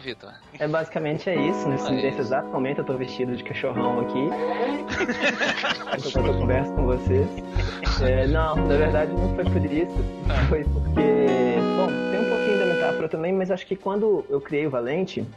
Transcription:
1.35 G#3 D#4 F#4 B4
3.75 G#3 D#4 F#4 A#4
3.84 B4
6.15 F#1 F#3 C#4 F4 A#4
6.77 F#1
7.06 F#2
7.37 muted fingered electric bass stroke
7.56 F#1
7.86 G#1
7.96 F#1
8.26 A#1
8.56 F#1 F#3 C#4 F4 A#4
9.17 F#1
9.47 F#2
9.77 muted fingered electric bass stroke
9.96 F#1
10.26 F#1
10.36 C#2
10.66 C#2
10.85 D#2
10.96 F#3 B3 D#4 G#4
11.26 F#3 B3 D#4 F#4 G#4
11.56 F#3 B3 D#4 G#4
11.88 B4

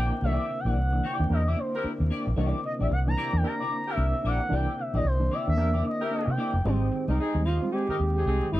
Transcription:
Already playing: D3 A#3 C4 D4 E4 G4 G5
0.00 D5
0.13 muted clean electric guitar stroke
0.22 C2 E3 A#3 D4 E4 G4 D5 E5
0.49 C3, muted clean electric guitar stroke
0.60 G5
0.65 A#1 E3 A#3 D4 E4 G4 D5 F#5
0.76 C2, muted clean electric guitar stroke
0.93 E3 A#3 D4, muted clean electric guitar stroke
1.03 C3 A#3 E4 G4 D5 G5
1.19 D#2 E3 A#3 D4, muted clean electric guitar stroke
1.29 E2 A#3 D4 E4 G4 A#4 D#5, muted clean electric guitar stroke
1.47 C3 A#3 E4 G4 D5 E5
1.57 A#3 D4 C5, muted clean electric guitar stroke
1.74 E4 G4 A#4, muted clean electric guitar stroke
1.84 A#3 D4, muted fingered electric bass stroke
2.00 D#2 C3, muted clean electric guitar stroke
2.10 A#3 D4 E4 G4 D5
2.27 A#1, muted clean electric guitar stroke
2.36 C2 E3 A#3 D4 E4 G4 D5
2.63 C3 D#5, muted clean electric guitar stroke
2.79 A#1 E3 A#3 D4 E4 G4 D5 E5
2.91 C2 F#5, muted clean electric guitar stroke
3.07 E3 A#3 D4 A#5, muted clean electric guitar stroke
3.17 C3 A#3 E4 G4 D5
3.33 E2 E3 A#3 D4, muted clean electric guitar stroke
3.37 G5
3.43 A#3 D4 E4 G4 A#4 A#5, muted clean electric guitar stroke
3.60 C3 A#3 E4 G4 D5
3.70 A#3 D4, muted clean electric guitar stroke
3.88 E4 G4 A#4 E5, muted clean electric guitar stroke
3.97 C2 A#3 D4
4.13 C3, muted clean electric guitar stroke
4.22 A#1 A#3 D4 E4
4.27 G4 D5 F#5
4.41 muted clean electric guitar stroke
4.49 C2 E3 A#3 D4 E4
4.53 G4 D5 G5
4.77 C3 E5, muted clean electric guitar stroke
4.93 A#1 E3 A#3 D4 E4 G4 D5 D#5
5.04 C2 C5, muted clean electric guitar stroke
5.20 E3 A#3 D4, muted clean electric guitar stroke
5.31 C3 A#3 E4 G4 D5 E5
5.47 D#2 E3 A#3 D4 E5, muted clean electric guitar stroke
5.57 E2 A#3 D4 E4 G4 A#4, muted clean electric guitar stroke
5.72 C3 A#3 E4 G4 D5
5.83 A#3 D4, muted clean electric guitar stroke
5.88 D#5
6.01 E4 G4 A#4 E5, muted clean electric guitar stroke
6.11 A#3 D4 D#5
6.27 C3 G5, muted clean electric guitar stroke
6.38 A#3 D4 E4 G4 D5
6.54 F1, muted clean electric guitar stroke
6.64 G#1 D#3 G3 G#3 C4 D#4 G4 C5 D#5
6.92 G#2 D#3, muted clean electric guitar stroke
7.08 C2 G3 G#3 C4 D#4 G4 A#4 C5 D#5
7.18 C4 D#4 G#4, muted clean electric guitar stroke, muted fingered electric bass stroke
7.34 D#2 G3 G#3 C4, muted clean electric guitar stroke
7.45 G#2 D#3 D#4 F4 G4 C5 D#5
7.62 G3 G#3 C4, muted clean electric guitar stroke
7.72 G#3 C4 D#4 G4 G#4, muted clean electric guitar stroke
7.89 G#2 D#3 D#4 G4 A#4 C5 D#5, muted fingered electric bass stroke
7.99 D#2 G#3 C4, muted clean electric guitar stroke
8.13 G4, muted clean electric guitar stroke
8.17 C4 D#4 G#4
8.26 C2 G#3 C4 D#4 G#4
8.43 G#2 D#3, muted clean electric guitar stroke
8.52 G1 G#3 C4 D#4 F4 G4 C5 D#5

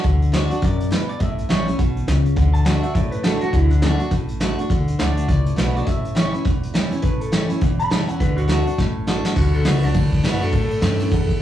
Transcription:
0.04 D2 D3, kick, closed hi-hat
0.22 closed hi-hat
0.32 D3 A3 D4 F#4 D5, snare, closed hi-hat
0.50 D4 F#4, closed hi-hat
0.62 A1 F#2 D5, kick, closed hi-hat
0.81 closed hi-hat
0.91 B2 B4, snare, closed hi-hat
1.09 D5, closed hi-hat
1.20 A1 A2 E5, kick, closed hi-hat
1.39 closed hi-hat
1.49 A1 E3 G3 C#4 E4 C#5, snare, closed hi-hat
1.66 C#4 E4, closed hi-hat
1.79 B1 B2, kick, closed hi-hat
1.97 closed hi-hat
2.07 C#2 C#3, snare, closed hi-hat
2.25 closed hi-hat
2.36 D2 D3, kick, closed hi-hat
2.54 A5, closed hi-hat
2.65 D3 A3 D4 F#4 F#5, snare, closed hi-hat
2.83 D4 F#4 E5, closed hi-hat
2.94 A1 A2 D5, kick, closed hi-hat
3.12 B4, closed hi-hat
3.23 D3 A3 D4 F#4 A4, snare, closed hi-hat
3.41 D4 F#4, closed hi-hat
3.52 D2 D3 E4, kick, closed hi-hat
3.71 D4, closed hi-hat
3.82 D3 A3 D4 F#4, snare, closed hi-hat
3.99 D4 F#4, closed hi-hat
4.11 A1 A2, kick, closed hi-hat
4.29 closed hi-hat
4.40 D3 A3 D4 F#4, snare, closed hi-hat
4.58 D4 F#4, closed hi-hat
4.70 D2 D3, kick, closed hi-hat
4.88 closed hi-hat
4.99 D2 D3 A3 D4 F#4 D5, snare, closed hi-hat
5.17 closed hi-hat
5.28 C#2 A2 D5, kick, closed hi-hat
5.46 closed hi-hat
5.56 B1 D3 A3 D4 F#4 B4, snare, closed hi-hat
5.75 D4 F#4 D5, closed hi-hat
5.87 A1 A2 E5, kick, closed hi-hat
6.05 closed hi-hat
6.15 E3 G3 C#4 E4 C#5, snare, closed hi-hat
6.33 C#4 E4, closed hi-hat
6.45 E1 E2, kick, closed hi-hat
6.63 closed hi-hat
6.74 E3 G3 C#4 E4, snare, closed hi-hat
6.91 C#4 E4, closed hi-hat
7.02 A1 A2 B4, kick, closed hi-hat
7.20 A4, closed hi-hat
7.32 E3 G3 C#4 E4, snare, closed hi-hat
7.49 C#4 E4, closed hi-hat
7.61 E1 E2, kick, closed hi-hat
7.80 B5, closed hi-hat
7.90 E3 G3 C#4 E4 A5, snare, closed hi-hat
8.08 C#4 E4 F#5, closed hi-hat
8.20 D2 D3 B4, kick, closed hi-hat
8.36 F#4, closed hi-hat
8.48 D3 A3 D4 F#4, snare, closed hi-hat
8.66 D4 F#4, closed hi-hat
8.78 A1 A2, kick, snare
9.07 D3 A3 D4 F#4, snare
9.25 D4 F#4, snare
9.36 D2 D3 F#4, kick, crash
9.53 A4, ride
9.65 C#2 D3 A3 D4 F#4 B4, snare, ride
9.83 D4 F#4 D5, ride
9.94 D2 A2, kick, ride
10.12 kick, ride
10.24 F#2 D3 A3 D4 F#4 B4, snare, ride
10.41 D4 F#4 A4, ride
10.53 A2 A4, kick, ride
10.71 ride
10.81 G2 E3 G3 C#4 E4, snare, ride
10.99 C#4 E4, ride
11.12 E2 F#2, kick, ride
11.29 kick, ride

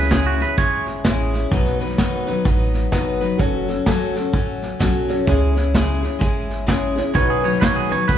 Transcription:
Already playing: C#2 E4 G#4 B4
0.02 snare
0.10 C#3 G#3 C#4 E4 G#4, kick, snare, hi-hat pedal
0.26 F#4
0.38 C#4 E4 G#4 B4, snare
0.57 G#1 G#3 C#4 E4 G#4 C#5, kick, snare
0.87 snare
1.04 A1 C#3 G#3 C#4 E4 G#4, kick, snare, hi-hat pedal
1.33 C#4 E4 G#4, snare
1.51 B1 B2 D#3 F#3 B3 D#4 B4, kick, snare
1.66 snare
1.80 F#3 B3 D#4 B4, snare
1.89 snare
1.98 B2 D#3 F#3 B3 D#4 B4, kick, snare, hi-hat pedal
2.27 F#3 B3 D#4 B4, snare
2.45 A1 F#3 B3 D#4 B4, kick, snare
2.74 snare
2.92 G#1 B2 D#3 F#3 B3 D#4 B4, kick, snare, hi-hat pedal
3.21 F#3 B3 D#4 B4, snare
3.37 F#1 F#3 C#4 F#4 A4 C#5, kick, snare
3.68 C#4 F#4 A4, snare
3.86 G#1 F#3 C#4 F#4 A4, kick, snare, hi-hat pedal
4.15 C#4 F#4 A4, snare
4.33 A1 F#3 C#4 F#4 A4, kick, snare
4.62 snare
4.79 B1 F#3 C#4 F#4 A4, kick, snare, hi-hat pedal
5.08 C#4 F#4 A4 C#5, snare
5.26 C#2 C#3 G#3 C#4 E4 G#4 C#5, kick, snare
5.55 C#4 E4 G#4, snare
5.74 C#3 G#3 C#4 E4 G#4, kick, snare, hi-hat pedal
6.02 C#4 E4 G#4, snare
6.19 G#1 G#3 C#4 E4 G#4, kick, snare
6.50 snare
6.66 C#3 G#3 C#4 E4 G#4, kick, snare, hi-hat pedal
6.96 C#4 E4 G#4 C#5, snare
7.13 B1 B2 D#3 F#3 B3 D#4 F#4 B4 C#5, kick, snare
7.30 G#4
7.42 F#3 B3 D#4 B4 C#5, snare
7.53 snare
7.61 B2 D#3 F#3 B3 D#4 B4 C#5, kick, snare, hi-hat pedal
7.76 G#4
7.89 F#3 B3 D#4 B4 C#5, snare
8.08 F#1 F#3 B3 D#4 B4, kick, snare

